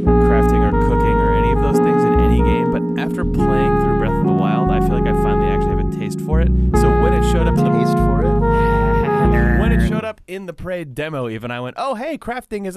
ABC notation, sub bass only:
X:1
M:4/4
L:1/16
Q:"Swing 16ths" 1/4=72
K:Ebm
V:1 name="Sub bass" clef=bass
B,,,3 A,,,4- A,,, z2 C,,2 z3 _F,,, | E,,,4 z2 F,,,4- F,,, G,,, z2 C,,2 | B,,,4 z2 A,,,4- A,,, z B,,,2 B,,, z |]